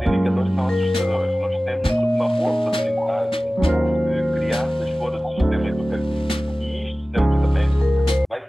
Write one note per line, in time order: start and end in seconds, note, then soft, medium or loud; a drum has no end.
0.00 0.13 C#5 soft
0.05 1.80 F#2 medium
0.05 3.62 G#3 soft
0.05 3.62 A#3 soft
0.05 3.58 C#4 soft
0.05 3.63 F4 soft
0.05 3.63 A#4 soft
0.05 brush sweep soft
0.69 0.96 A#4 medium
0.94 1.88 C5 medium
0.94 snare soft
0.94 hi-hat pedal soft
1.84 3.59 A#2 medium
1.84 brush sweep soft
1.84 snare soft
1.90 2.78 D#5 medium
2.45 3.62 D#4 soft
2.45 3.63 G#4 soft
2.73 snare soft
2.73 hi-hat pedal medium
2.78 3.67 C#5 medium
3.32 snare soft
3.57 5.36 F#3 medium
3.57 5.39 C#4 soft
3.62 5.36 D#2 medium
3.62 5.41 D#4 soft
3.62 5.42 F4 soft
3.62 6.87 C5 medium
3.62 brush sweep soft
3.62 snare soft
3.69 5.43 A#4 medium
4.52 snare soft
4.52 hi-hat pedal soft
5.37 7.13 D2 medium
5.37 7.16 F#3 soft
5.37 7.17 C4 soft
5.37 7.17 D4 soft
5.37 brush sweep soft
5.42 7.18 E4 soft
5.42 7.19 A4 soft
6.29 snare soft
6.29 hi-hat pedal medium
7.16 8.25 C#2 medium
7.16 8.25 F3 medium
7.16 8.25 G#3 soft
7.16 8.25 C#4 soft
7.16 8.25 D#4 medium
7.16 8.25 G#4 medium
7.16 brush sweep soft
7.72 7.79 G#4 soft
7.81 8.09 A#4 medium
8.07 8.25 C5 medium
8.07 snare soft
8.07 hi-hat pedal soft